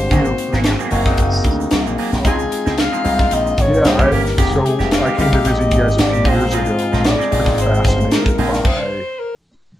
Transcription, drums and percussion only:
0.11 kick, closed hi-hat, shaker
0.25 shaker
0.38 closed hi-hat
0.53 snare, shaker
0.64 snare, closed hi-hat, shaker
0.80 shaker
0.91 open hi-hat, shaker
1.05 kick, snare, shaker
1.18 kick, closed hi-hat, shaker
1.33 shaker
1.44 kick, closed hi-hat, shaker
1.61 shaker
1.71 snare, closed hi-hat, shaker
1.87 shaker
1.98 open hi-hat
2.13 snare, shaker
2.25 kick, closed hi-hat, shaker
2.39 shaker
2.52 closed hi-hat
2.66 snare, shaker
2.78 snare, closed hi-hat, shaker
2.94 shaker
3.04 open hi-hat, shaker
3.19 kick, snare, shaker
3.31 closed hi-hat, shaker
3.47 shaker
3.58 kick, closed hi-hat, shaker
3.74 shaker
3.84 snare, closed hi-hat, shaker
3.99 kick, shaker
4.12 open hi-hat
4.26 snare, shaker
4.38 kick, closed hi-hat, shaker
4.52 shaker
4.66 closed hi-hat
4.79 snare, shaker
4.91 snare, closed hi-hat, shaker
5.06 shaker
5.18 open hi-hat, shaker
5.33 kick, shaker
5.45 closed hi-hat, shaker
5.61 shaker
5.71 kick, closed hi-hat, shaker
5.88 shaker
5.98 snare, closed hi-hat, shaker
6.14 shaker
6.25 kick, open hi-hat
6.40 shaker
6.52 closed hi-hat, shaker
6.65 shaker
6.79 closed hi-hat
6.93 snare, shaker
7.04 snare, closed hi-hat, shaker
7.21 shaker
7.32 open hi-hat, shaker
7.46 kick, snare, shaker
7.58 closed hi-hat, shaker
7.74 shaker
7.84 kick, closed hi-hat, shaker
8.00 shaker
8.11 snare, closed hi-hat, shaker
8.26 kick, shaker
8.38 open hi-hat
8.53 snare, shaker
8.65 kick, crash

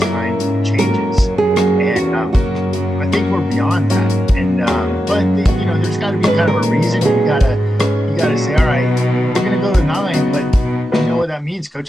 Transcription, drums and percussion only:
0.01 cross-stick, closed hi-hat
0.40 closed hi-hat
0.79 closed hi-hat
1.18 kick, closed hi-hat
1.56 cross-stick, closed hi-hat
1.96 closed hi-hat
2.35 kick, closed hi-hat
2.55 cross-stick
2.73 closed hi-hat
3.12 cross-stick, closed hi-hat
3.51 closed hi-hat
3.71 closed hi-hat
3.90 closed hi-hat
4.10 closed hi-hat
4.28 kick, closed hi-hat
4.67 cross-stick, closed hi-hat
5.07 closed hi-hat
5.46 kick, closed hi-hat
5.84 closed hi-hat
6.23 cross-stick, closed hi-hat
6.63 closed hi-hat
6.83 closed hi-hat
7.01 closed hi-hat
7.40 kick, closed hi-hat
7.80 cross-stick, closed hi-hat
8.19 closed hi-hat
8.58 kick, closed hi-hat
8.97 closed hi-hat
9.35 cross-stick, closed hi-hat
9.74 kick, closed hi-hat
9.95 closed hi-hat
10.14 closed hi-hat
10.33 closed hi-hat
10.53 kick, closed hi-hat
10.94 snare

